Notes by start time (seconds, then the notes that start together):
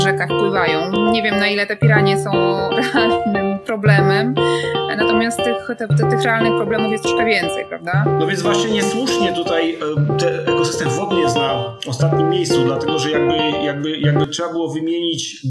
0.30 F4 A#4
0.56 A#4
0.68 G4
0.93 F4 A#4
1.07 F5
1.32 G4 D5
1.82 D3
1.96 G4
2.33 F4 A#4
2.58 A#4
2.72 G4
2.97 F4 A#4
3.10 F5
3.35 G4 D5
3.86 D3
3.98 G4
4.37 F4 A#4
4.63 A#4
4.75 G4
5.00 F4 A#4
5.13 F5
5.39 G4 D5
5.90 D3
6.03 G4
6.41 F4 A#4
6.67 A#4
6.78 G4
7.05 F4 A#4
7.18 F5
7.43 G4 D5
7.93 D3
8.06 G4
8.44 F4 A#4
8.70 A#4
8.82 G4
9.07 F4 A#4
9.21 F5
9.45 G4 D5
9.97 D3
10.09 G4
10.47 F4 A#4
10.73 A#4
10.86 G4
11.11 F4 A#4
11.24 F5
11.36 A#4
11.49 G4 D5
12.00 D3
12.12 G4
12.50 F4 A#4
12.76 A#4
12.88 G4
13.14 F4 A#4
13.27 F5
13.39 A#4
13.52 G4 D5
14.04 D3
14.16 G4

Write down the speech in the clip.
rzekach pływają. Nie wiem na ile te piranie są realnym problemem, natomiast tych, te, tych realnych problemów jest troszkę więcej, prawda? No więc właśnie niesłusznie tutaj e, te ekosystem wodny jest na ostatnim miejscu, dlatego że jakby, jakby, jakby trzeba było wymienić